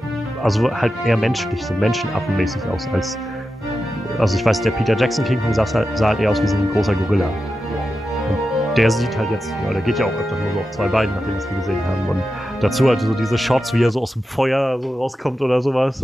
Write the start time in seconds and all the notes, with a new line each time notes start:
0.02 D2 A#2 D3 D4 D5
0.25 C2 C3 C4 C5
0.47 D2 D3 D4 D5
0.70 F2 F3 F4 F5
0.93 F2 F3 F4 F5
1.15 G2 G3 G4 G5
1.37 F2 F3 F4 F5
1.59 D2 D3 D4 D5
1.82 F2 F3 F4 F5
2.05 D#2 D#3 D#4 D#5
2.26 D2 D3 D4 D5
2.49 C2 C3 C4 C5
2.60 A#2 A#3 A#4
2.71 C2 C3 C4 C5
3.61 A#1 A#2 D4 A#4 D5 F5 A#5
3.72 A#3 A#4 F5
3.83 C4 D4 C5 D5 A#5
3.94 A#3 A#4 F5
4.05 A#1 A#2 D4 D5 A#5
4.15 A#3 A#4 F5
4.27 D4 F4 D5 F5 A#5
4.37 A#3 A#4 F5
4.48 A#1 A#2 D4 F4 D5 F5 A#5
4.60 A#3 A#4 F5
4.71 D4 G4 D5 G5 A#5
4.82 A#3 A#4 F5
4.92 A#1 A#2 D4 F4 D5 F5 A#5
5.04 A#3 A#4 F5
5.15 D4 D5 A#5
5.26 A#3 A#4 F5
5.37 D2 D3 D4 F4 D5 F5 A#5
5.48 A#3 A#4 F5
5.59 D4 D#4 D5 D#5 A#5
5.70 A#3 A#4 F5
5.81 D2 D3 D4 D5 A#5
5.92 A#3 A#4 F5
6.04 C4 D4 C5 D5 A#5
6.14 A#3 A#4 F5
6.26 D2 D3 D4 D5 A#5
6.36 A#3 A#4 F5
6.48 D4 D5 A#5
6.59 A#3 A#4 F5
6.70 D2 D3 D4 D5 A#5
6.81 A#3 A#4 F5
6.92 D4 D5 A#5
7.03 A#3 A#4 F5
7.14 D2 D3 A#3 F4 A#4 D5 F5 G#5
7.26 G#3 G#4 F5
7.31 G4 G5
7.37 A#3 A#4 D5
7.46 G#3 G#4 F5 G#5
7.59 D2 D3 A#3 A#4 D5 A#5
7.71 G#3 G#4 F5
7.75 G4 G5
7.81 A#3 A#4 D5
7.90 G#3 G#4 G#5
7.94 F5
8.04 D2 D3 A#3 A#4 D5 A#5
8.16 G#3 G#4 C5 F5
8.21 C6
8.27 A#3 A#4 D5
8.35 G#3 A#4 A#5
8.39 G#4 F5
8.49 D2 D3 A#3 A#4 C5 D5 C6
8.61 G#3 G#4 D5 F5
8.66 D6
8.72 A#3 A#4 D5
8.80 G#3 G#4 A#4 A#5
8.84 F5
8.93 D#2 D#3 A#3 G4 A#4 G5
9.05 G3 G4 D#5
9.16 A#3 A#4 G5 A#5
9.28 G3 G4 G#4 D#5 G#5
9.38 D#2 D#3 A#3 G4 A#4 G5
9.51 G3 G4 D#5
9.61 A#3 F4 A#4 F5 G5
9.73 G3 G4 D#5 G5
9.84 D#2 D#3 G#3 G#4 C5 D#5 F5 G#5
9.96 F3 D#5 F5
10.07 G#3 C5 D#5
10.18 F3 D#5 F5
10.30 D#2 D#3 G#3 C5 D#5
10.41 F3 D#5 F5
10.52 G#3 C5 D#5
10.64 F3 D#5 F5
10.75 D2 D3 F3 F4 A#4 F5
10.98 C4 C5
11.21 F3 D4 A#4 D5 F5
11.44 F4 F5
11.66 C2 C3 G#3 F4 C5 D#5 F5 G#5
11.79 D#4 D#5
12.03 D4 D5
12.13 G#3 C4 C5 D#5 G#5
12.30 A#3 A#4
12.46 G#3 G#4
12.62 A#1 A#2 A#3 C4 C5 D#5 F5
13.11 A#3 A#4 D#5 F5
13.60 A#3 D5 F5